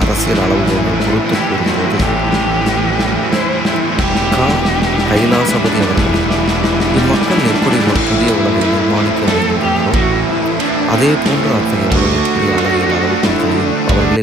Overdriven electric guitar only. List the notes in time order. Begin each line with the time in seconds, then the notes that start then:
0.02 A2 E3
0.10 A2 E3
0.18 A2 E3
0.24 A2 E3
0.33 A2 E3
0.40 A2 E3
0.48 A2 E3
0.55 A2 E3
0.63 A2 E3
0.70 A2 E3
0.77 A2 E3
0.85 A2 E3
0.93 A2 E3
1.00 A2 E3
1.09 A2 E3
1.16 A2 E3
1.24 A2 E3
1.31 A2 E3
1.39 A2 E3
1.45 A2 E3
1.54 A2 E3
1.62 A2 E3
1.69 A2 E3
1.77 A2 E3
1.84 A2 E3
1.92 A2 E3
2.01 A2 E3
2.09 A2 E3
2.16 A2 E3
2.24 A2 E3
2.30 A2 E3
2.39 A2 E3
2.47 A2 E3
2.54 A2 E3
2.61 A2 E3
2.69 A2 E3
2.77 A2 E3
2.84 A2 E3
2.92 A2 E3
3.00 A2 E3
3.07 A2 E3
3.14 A2 E3
3.23 A2 E3
3.29 A2 E3
3.38 A2 E3
3.45 A2 E3
3.53 A2 E3
3.60 A2 E3
3.67 A2 E3
3.75 A2 E3
3.84 A2 E3
3.91 A2 E3
4.00 E3 G3
4.07 E3 G3
4.15 E3 G3
4.23 E3 G3
4.31 E3 G3
4.37 E3 G3
4.45 E3 G3
4.54 E3 G3
4.60 E3 G3
4.68 E3 G3
4.75 E3 G3
4.83 E3 G3
4.90 E3 G3
4.98 E3 G3
5.06 E3 G3
5.14 E3 G3
5.21 E3 G3
5.29 E3 G3
5.35 E3 G3
5.44 E3 G3
5.52 E3 G3
5.59 E3 G3
5.66 E3 G3
5.74 E3 G3
5.82 E3 G3
5.89 E3 G3
5.98 E3 G3
6.05 E3 G3
6.13 E3 G3
6.20 E3 G3
6.28 E3 G3
6.36 E3 G3
6.43 E3 G3
6.50 E3 G3
6.58 E3 G3
6.66 E3 G3
6.74 E3 G3
6.81 E3 G3
6.89 E3 G3
6.96 E3 G3
7.04 E3 G3
7.12 E3 G3
7.19 E3 G3
7.26 E3 G3
7.35 E3 G3
7.41 E3 G3
7.49 E3 G3
7.58 E3 G3
7.65 E3 G3
7.72 E3 G3
7.79 E3 G3
7.88 E3 G3
7.95 A2 E3 A3
8.61 A2 E3 A3
8.95 A2 E3 A3
9.27 A2 E3 A3
9.94 A2 E3 A3
10.59 A2 E3 A3
10.92 A2 E3 A3
11.25 A2 E3 A3
11.91 D3 A3 D4
12.57 D3 A3 D4
12.90 D3 A3 D4
13.24 D3 A3 D4
13.89 D3 A3 D4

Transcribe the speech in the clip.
அரசியல் அளவுகோல்கள் பொறுத்து கூறும்போது க. கைலாசபதி அவர்கள் இம்மக்கள் எப்படி ஒரு புதிய உலகை நிர்மாணிக்க விளைகின்றனரோ அதே போன்று அத்தகைய உலகிற்குரிய அழகியல் அளவுகோல்களையும் அவர்களே